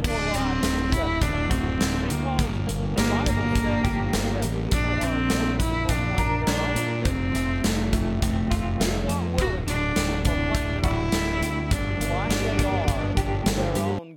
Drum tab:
CC |x-------|--------|--------|--------|
HH |-xxxxxxx|xxxxxxxx|xxxxxxxx|xxxxxxxx|
SD |--o---o-|--o---o-|--o---o-|--o---o-|
BD |o--ooo--|o--ooo--|o--ooo--|o--ooo--|

CC |--------|--------|
HH |xxxxxxxx|xxxxxxxx|
SD |--o---o-|--o---o-|
BD |o--ooo--|o--ooo--|